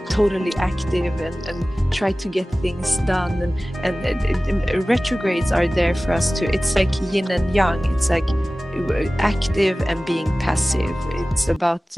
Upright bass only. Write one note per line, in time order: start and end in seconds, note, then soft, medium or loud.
0.56 1.14 C2 loud
1.17 1.74 F1 medium
1.77 1.90 F1 medium
2.53 2.96 F1 medium
2.99 3.56 C2 medium
3.59 4.17 F1 medium
4.20 4.66 F1 medium
4.65 4.79 D#2 medium
5.41 5.99 C2 loud
6.02 6.16 F1 medium
6.16 6.30 F1 medium
6.47 6.78 F1 medium
6.77 6.91 C2 medium
7.37 7.81 F1 medium
7.84 8.41 C2 loud
8.44 9.02 F1 medium
9.05 9.51 F1 medium
9.49 9.63 D#2 medium
10.26 10.84 C2 loud
10.87 11.44 F1 medium
11.47 11.56 F1 loud